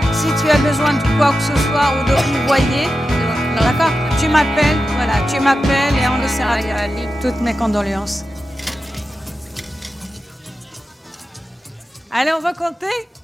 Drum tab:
CC |--------|--------|-------x|--------|
HH |xxxxxxxx|xxxxxxxx|xxxxxxx-|--------|
SD |--o---o-|--o---o-|--o---o-|--------|
BD |o-o-o-o-|o-o-o-o-|o-o-o-oo|--------|

CC |--------|
HH |--------|
SD |--------|
BD |--------|